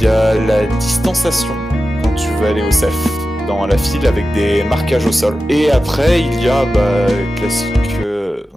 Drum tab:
RD |xxxxxx|xxxxxx|xxxxxx|xxxxxx|
SD |--oo--|---o--|---o--|---oo-|
BD |o-----|o-o--o|o----o|o-o--o|